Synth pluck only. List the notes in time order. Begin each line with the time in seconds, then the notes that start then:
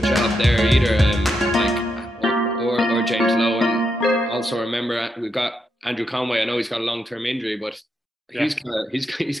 0.03 G#3 F4 C#5
0.58 G#3 F4 C#5
0.99 G#3 F4 C#5
1.41 G#3 F4 C#5
1.54 A#3 F4 D#5
2.23 A#3 F4 G4
2.78 A#3 F4 D#5
3.20 A#3 F4 C#5
3.61 A#3 F4 D#5
4.00 A#3 G#4 C5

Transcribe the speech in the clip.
job there either. Um, like or, or or James Lowe, and also remember uh, we've got Andrew Conway. I know he's got a long term injury, but yeah. he's kind of he's he's